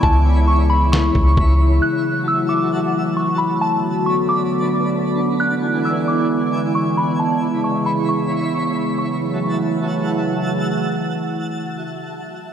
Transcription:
Already playing: E3 B3 E4
0.03 C#2 C#3 G#3 C#5 A5 B5, kick
0.48 C#6
0.70 B5
0.92 C#6, snare
1.15 C#2, kick
1.37 C#2, kick
1.82 E3 F#3 A3 F#4 E5 A5 F#6
2.28 E6
2.49 D6
3.17 C#6
3.38 B5
3.61 D3 B3 D4 F#4 B4 A5
4.06 C#6
4.29 D6
5.40 D3 E3 G#3 E4 D5 G#5 F#6
5.85 E6
6.08 D6
6.75 C#6
6.97 B5
7.19 C#3 E4 C#5 A5 B5
7.64 C#6
7.86 B5
8.09 C#6
8.98 C#3 E3 F#3 A3 E4 F#4 E5 A5 C#6

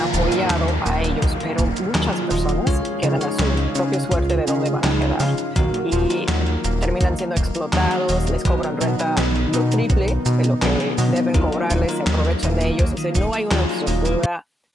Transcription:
Already playing: D#3 F#3 A#3 D#4 F4 A#4 F5, downlifter
0.14 D#1 F3, closed hi-hat, shaker
0.32 F#3 D#4 F4 A#4, closed hi-hat, shaker
0.50 D#2 F#3, snare, clap, closed hi-hat, shaker
0.68 closed hi-hat
0.86 D#1 A#3, closed hi-hat, shaker
1.04 closed hi-hat, shaker
1.22 D#2 D#4, kick, closed hi-hat, shaker
1.40 closed hi-hat
1.58 D#1 A#3, kick, closed hi-hat, shaker
1.77 closed hi-hat, shaker
1.95 D#2 F#3 D#4 F4 G#4, snare, clap, closed hi-hat, shaker
2.13 closed hi-hat
2.31 D#1 F3 F#3 D#4 F4 D#5, open hi-hat, shaker
2.49 closed hi-hat, shaker
2.67 C#2 C#3 G#3 C#4 F4 G#4 C#5, kick, closed hi-hat, shaker
2.85 closed hi-hat
3.03 C#3 F3 D#4, closed hi-hat, shaker
3.21 G#3 C#4 F4 C#5, closed hi-hat, shaker
3.39 C#2 G#3, snare, clap, closed hi-hat, shaker
3.57 closed hi-hat
3.75 C#3 C#4, closed hi-hat, shaker
3.93 closed hi-hat, shaker
4.11 C#2 F4, kick, closed hi-hat, shaker
4.30 closed hi-hat
4.48 C#3 C#4, closed hi-hat, shaker
4.66 closed hi-hat, shaker
4.84 C#2 G#3 C#4 D#4 F4 B4, snare, clap, closed hi-hat, shaker
5.02 closed hi-hat
5.20 C#3 F3 G#3 C#4 F4 F5, open hi-hat, shaker
5.38 closed hi-hat, shaker
5.56 D#2 D#3 F#3 A#3 D#4 F#4 A#4 F5, kick, closed hi-hat, shaker
5.74 closed hi-hat
5.92 D#1 F3, closed hi-hat, shaker
6.10 F#3 D#4 F4 A#4, closed hi-hat, shaker
6.28 D#2 F#3, snare, clap, closed hi-hat, shaker
6.46 closed hi-hat
6.64 D#1 A#3, closed hi-hat, shaker
6.83 closed hi-hat, shaker
7.01 D#2 D#4, kick, closed hi-hat, shaker
7.19 closed hi-hat
7.37 D#1 A#3, kick, closed hi-hat, shaker
7.55 closed hi-hat, shaker
7.73 D#2 F#3 D#4 F#4 G#4 F5, snare, clap, closed hi-hat, shaker
7.91 closed hi-hat
8.09 D#1 F#3 D#4 D#5 F5, open hi-hat, shaker
8.27 closed hi-hat, shaker
8.45 B1 B2 D#3 F#3 B3 D#4 B4, kick, closed hi-hat, shaker
8.63 closed hi-hat
8.81 B2 F#3 D#4, closed hi-hat, shaker
8.99 F#3 B3 D#4 B4, closed hi-hat, shaker
9.17 B1 B3, snare, clap, closed hi-hat, shaker
9.36 closed hi-hat
9.54 B2 D#4, closed hi-hat, shaker
9.72 closed hi-hat, shaker
9.90 B1 B3 F#4, kick, closed hi-hat, shaker
10.08 closed hi-hat
10.26 B2 D#4, closed hi-hat, shaker
10.44 closed hi-hat, shaker
10.62 B1 F#3 B3 D#4 G#4, snare, clap, closed hi-hat, shaker
10.80 closed hi-hat
10.98 B2 F#3 B3 D#4 D#5, open hi-hat, shaker
11.16 closed hi-hat, shaker
11.34 D#2 D#3 F#3 A#3 D#4 F4 A#4, kick, closed hi-hat, shaker
11.52 D#3, closed hi-hat
11.70 D#1 D#4, closed hi-hat, shaker
11.89 F#3 A#3 D#4 F4 A#4, closed hi-hat, shaker
12.07 D#2 D#3, snare, clap, closed hi-hat, shaker
12.25 A#3, closed hi-hat
12.43 D#1 D#3, closed hi-hat, shaker
12.61 D#3, closed hi-hat, shaker
12.79 D#2 A#3, kick, closed hi-hat, shaker
12.97 D#3, closed hi-hat
13.15 D#1 D#4, kick, closed hi-hat, shaker
13.33 A#3, closed hi-hat, shaker
13.51 D#2 D#3 F#3 D#4 F4 G#4, snare, clap, closed hi-hat, shaker
13.69 A#3, closed hi-hat
13.87 D#1 D#3 F#3 D#4 F4 D#5, open hi-hat, shaker
14.05 A#3, closed hi-hat, shaker

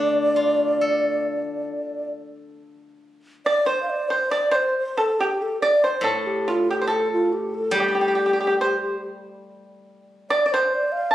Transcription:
Already playing: D3 A3 D4 D5
0.36 F4
0.81 A4
3.46 D5
3.66 C5
3.82 F5
3.90 D5
4.09 C5
4.31 D5
4.51 C5
4.56 C5
4.78 C5
4.97 A4
5.20 G4
5.42 A4
5.62 D5
5.84 C5
6.01 A2 A4
6.26 G4
6.48 F4
6.69 G4
6.82 C5
6.87 A4
6.92 A4
7.12 F4
7.33 G4
7.54 A4
7.71 G3 G4
7.76 G4
7.80 G4
7.88 G4
7.95 G4
8.01 G4
8.08 G4
8.15 G4
8.26 G4
8.33 G4
8.40 G4
8.47 G4
8.61 C5
10.30 D5
10.46 D5
10.52 C5
10.74 D5
10.92 F5
11.11 A5

